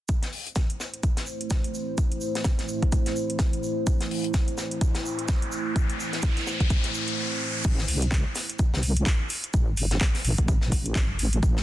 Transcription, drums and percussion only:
0.09 kick loud
0.09 closed hi-hat medium
0.09 shaker medium
0.22 snare soft
0.22 closed hi-hat medium
0.33 open hi-hat medium
0.47 closed hi-hat soft
0.56 kick loud
0.56 snare loud
0.56 closed hi-hat medium
0.56 shaker medium
0.70 closed hi-hat medium
0.80 snare soft
0.80 shaker medium
0.94 closed hi-hat soft
1.03 kick loud
1.03 closed hi-hat medium
1.03 shaker medium
1.17 snare medium
1.17 closed hi-hat medium
1.26 shaker medium
1.41 closed hi-hat soft
1.50 kick loud
1.50 snare loud
1.50 closed hi-hat medium
1.50 shaker medium
1.64 closed hi-hat medium
1.74 shaker medium
1.98 kick loud
1.98 closed hi-hat medium
1.98 shaker medium
2.12 closed hi-hat soft
2.21 shaker medium
2.35 snare soft
2.35 closed hi-hat soft
2.44 kick loud
2.44 snare loud
2.44 closed hi-hat medium
2.44 shaker medium
2.59 snare soft
2.59 closed hi-hat medium
2.68 shaker medium
2.82 kick medium
2.82 closed hi-hat soft
2.92 kick loud
2.92 closed hi-hat medium
2.92 shaker medium
3.06 snare soft
3.06 closed hi-hat soft
3.16 shaker medium
3.30 closed hi-hat soft
3.39 kick loud
3.39 snare loud
3.39 closed hi-hat medium
3.39 shaker medium
3.53 closed hi-hat medium
3.63 shaker medium
3.87 kick loud
3.87 closed hi-hat medium
3.87 shaker medium
4.01 snare soft
4.01 closed hi-hat soft
4.11 open hi-hat medium
4.24 closed hi-hat soft
4.34 kick loud
4.34 snare loud
4.34 closed hi-hat medium
4.34 shaker medium
4.48 closed hi-hat soft
4.58 snare soft
4.58 shaker medium
4.71 closed hi-hat soft
4.81 kick loud
4.81 closed hi-hat medium
4.81 shaker medium
4.95 snare medium
4.95 closed hi-hat medium
5.06 shaker medium
5.19 closed hi-hat soft
5.28 kick loud
5.28 snare loud
5.28 closed hi-hat medium
5.28 shaker medium
5.42 closed hi-hat soft
5.52 shaker medium
5.76 kick loud
5.76 closed hi-hat medium
5.76 shaker medium
5.90 closed hi-hat soft
6.00 shaker medium
6.13 snare soft
6.13 closed hi-hat soft
6.22 kick loud
6.22 snare loud
6.22 closed hi-hat medium
6.22 shaker medium
6.37 snare soft
6.37 closed hi-hat soft
6.47 snare soft
6.47 shaker medium
6.60 kick medium
6.60 closed hi-hat soft
6.70 kick loud
6.70 closed hi-hat medium
6.70 shaker medium
6.84 snare soft
6.84 closed hi-hat soft
6.94 shaker medium
7.08 closed hi-hat soft
7.64 kick loud
7.64 closed hi-hat medium
7.64 crash medium
7.64 shaker medium
7.78 snare soft
7.88 open hi-hat medium
7.88 open hi-hat loud
8.02 closed hi-hat medium
8.02 closed hi-hat soft
8.11 kick loud
8.11 snare loud
8.11 clap loud
8.11 closed hi-hat medium
8.11 shaker medium
8.35 snare medium
8.35 open hi-hat loud
8.35 shaker medium
8.49 closed hi-hat medium
8.59 kick loud
8.59 closed hi-hat medium
8.59 shaker medium
8.74 snare medium
8.83 open hi-hat loud
8.83 shaker medium
8.97 closed hi-hat medium
9.06 kick loud
9.06 snare loud
9.06 clap loud
9.06 closed hi-hat medium
9.06 shaker medium
9.29 open hi-hat loud
9.29 shaker medium
9.44 closed hi-hat medium
9.54 kick loud
9.54 closed hi-hat medium
9.54 shaker medium
9.77 open hi-hat loud
9.77 shaker medium
9.91 snare medium
9.91 closed hi-hat medium
10.01 kick loud
10.01 snare loud
10.01 clap loud
10.01 closed hi-hat medium
10.01 shaker medium
10.14 snare soft
10.14 open hi-hat medium
10.25 open hi-hat loud
10.25 shaker medium
10.38 kick medium
10.38 closed hi-hat medium
10.48 kick loud
10.48 closed hi-hat medium
10.48 shaker medium
10.61 snare soft
10.72 kick medium
10.72 open hi-hat loud
10.72 shaker medium
10.86 closed hi-hat medium
10.95 kick loud
10.95 snare loud
10.95 clap loud
10.95 closed hi-hat medium
10.95 shaker medium
11.19 open hi-hat loud
11.19 shaker medium
11.33 closed hi-hat medium
11.43 kick loud
11.43 closed hi-hat soft
11.43 shaker medium
11.57 snare soft

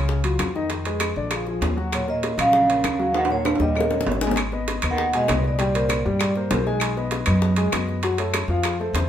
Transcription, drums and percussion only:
0.09 high bongo medium
0.24 high timbale medium
0.39 high bongo medium
0.39 low bongo medium
0.39 high timbale medium
0.39 claves medium
0.56 high bongo soft
0.70 high bongo medium
0.70 high timbale medium
0.85 high bongo soft
0.85 high timbale medium
1.00 high bongo medium
1.00 high timbale medium
1.00 claves medium
1.31 high bongo medium
1.31 high timbale medium
1.31 claves medium
1.47 high bongo soft
1.62 high bongo medium
1.62 low bongo medium
1.62 high timbale medium
1.62 low timbale medium
1.78 high bongo soft
1.93 high bongo medium
1.93 high timbale medium
1.93 claves medium
2.08 high bongo soft
2.23 high bongo medium
2.23 high timbale medium
2.38 high bongo soft
2.38 high timbale medium
2.38 claves medium
2.53 high bongo medium
2.70 high timbale medium
2.84 high bongo medium
2.84 low bongo medium
2.84 high timbale medium
2.84 claves medium
3.00 high bongo soft
3.14 high bongo medium
3.14 high timbale medium
3.25 high timbale medium
3.30 high bongo soft
3.45 high bongo medium
3.45 high timbale medium
3.45 claves medium
3.55 high timbale medium
3.60 high bongo medium
3.75 low timbale medium
3.75 claves medium
3.80 high bongo medium
3.91 low bongo medium
4.01 low bongo loud
4.07 low timbale medium
4.12 low bongo medium
4.21 low bongo medium
4.27 low timbale medium
4.31 low bongo medium
4.36 high bongo medium
4.36 high timbale medium
4.36 claves medium
4.52 high bongo soft
4.68 high bongo medium
4.68 high timbale medium
4.82 high bongo soft
4.82 high timbale medium
4.82 claves medium
4.98 high bongo medium
5.13 high timbale medium
5.28 high bongo medium
5.28 low bongo medium
5.28 high timbale medium
5.28 low timbale medium
5.28 claves medium
5.44 high bongo soft
5.59 high bongo medium
5.59 high timbale medium
5.74 high bongo soft
5.74 high timbale medium
5.89 high bongo medium
5.89 high timbale medium
5.89 claves medium
6.20 high bongo medium
6.20 high timbale medium
6.20 claves medium
6.35 high bongo soft
6.51 high bongo medium
6.51 low bongo medium
6.51 high timbale medium
6.51 low timbale medium
6.67 high bongo soft
6.80 high bongo medium
6.80 high timbale medium
6.80 claves medium
6.97 high bongo soft
7.11 high bongo medium
7.11 high timbale medium
7.26 high bongo soft
7.26 high timbale medium
7.26 claves medium
7.42 high bongo medium
7.56 high timbale medium
7.72 high bongo medium
7.72 low bongo medium
7.72 high timbale medium
7.72 claves medium
7.89 high bongo soft
8.03 high bongo medium
8.03 high timbale medium
8.18 high bongo soft
8.18 high timbale medium
8.34 high bongo medium
8.34 high timbale medium
8.34 claves medium
8.63 high bongo medium
8.63 high timbale medium
8.63 claves medium
8.81 high bongo soft
8.95 high bongo medium
8.95 low bongo medium
8.95 high timbale medium

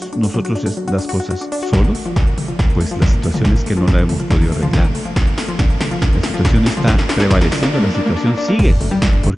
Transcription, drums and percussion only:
0.02 closed hi-hat medium
0.13 closed hi-hat soft
0.23 open hi-hat loud
0.34 closed hi-hat soft
0.45 closed hi-hat medium
0.56 closed hi-hat soft
0.66 open hi-hat loud
0.77 closed hi-hat soft
0.88 closed hi-hat medium
0.98 open hi-hat medium
1.09 open hi-hat loud
1.20 closed hi-hat soft
1.31 closed hi-hat medium
1.41 closed hi-hat soft
1.52 open hi-hat loud
1.63 closed hi-hat medium
1.73 kick loud
1.73 snare soft
1.73 closed hi-hat medium
1.84 closed hi-hat soft
1.95 open hi-hat loud
2.06 closed hi-hat soft
2.16 kick loud
2.16 snare soft
2.16 closed hi-hat medium
2.27 closed hi-hat soft
2.38 open hi-hat loud
2.38 mid tom medium
2.48 closed hi-hat soft
2.59 kick loud
2.59 snare medium
2.59 closed hi-hat medium
2.70 closed hi-hat soft
2.81 open hi-hat loud
2.91 closed hi-hat soft
3.02 kick loud
3.02 snare medium
3.02 closed hi-hat medium
3.13 closed hi-hat medium
3.23 open hi-hat loud
3.34 closed hi-hat soft
3.34 mid tom medium
3.45 kick loud
3.45 snare medium
3.45 closed hi-hat medium
3.56 closed hi-hat medium
3.66 open hi-hat loud
3.77 closed hi-hat soft
3.88 kick loud
3.88 snare medium
3.88 closed hi-hat medium
3.98 closed hi-hat soft
4.09 open hi-hat loud
4.09 mid tom medium
4.20 closed hi-hat medium
4.30 kick loud
4.30 snare medium
4.30 closed hi-hat medium
4.41 open hi-hat medium
4.41 mid tom medium
4.52 open hi-hat loud
4.63 closed hi-hat medium
4.63 mid tom medium
4.73 kick loud
4.73 snare medium
4.73 closed hi-hat medium
4.84 closed hi-hat medium
4.84 mid tom medium
4.95 open hi-hat loud
5.06 closed hi-hat medium
5.16 kick loud
5.16 snare medium
5.16 closed hi-hat medium
5.27 closed hi-hat medium
5.38 snare medium
5.38 open hi-hat loud
5.48 closed hi-hat soft
5.59 kick loud
5.59 snare medium
5.59 closed hi-hat medium
5.70 closed hi-hat medium
5.81 snare medium
5.81 open hi-hat loud
5.81 mid tom medium
5.91 closed hi-hat medium
6.02 kick loud
6.02 snare medium
6.02 closed hi-hat medium
6.13 closed hi-hat medium
6.23 snare medium
6.23 open hi-hat loud
6.34 closed hi-hat medium
6.45 kick loud
6.45 snare medium
6.45 closed hi-hat medium
6.56 closed hi-hat medium
6.66 snare medium
6.66 open hi-hat loud
6.77 closed hi-hat medium
6.77 mid tom medium
6.88 kick loud
6.88 snare medium
6.88 closed hi-hat medium
6.98 snare medium
6.98 closed hi-hat medium
7.09 snare medium
7.09 open hi-hat loud
7.20 snare medium
7.20 closed hi-hat medium
7.31 kick loud
7.31 snare medium
7.31 closed hi-hat medium
7.41 snare medium
7.41 closed hi-hat medium
7.52 snare loud
7.52 open hi-hat loud
7.52 mid tom medium
7.63 snare medium
7.63 closed hi-hat medium
8.59 kick loud
8.59 closed hi-hat medium
8.59 crash loud
8.70 closed hi-hat medium
8.81 open hi-hat loud
8.91 closed hi-hat soft
9.02 kick loud
9.02 snare loud
9.02 closed hi-hat medium
9.13 closed hi-hat medium
9.23 open hi-hat loud
9.23 mid tom medium

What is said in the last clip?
nosotros las cosas solos, pues la situación es que no la hemos podido arreglar. La situación está prevaleciendo, la situación sigue. ¿Por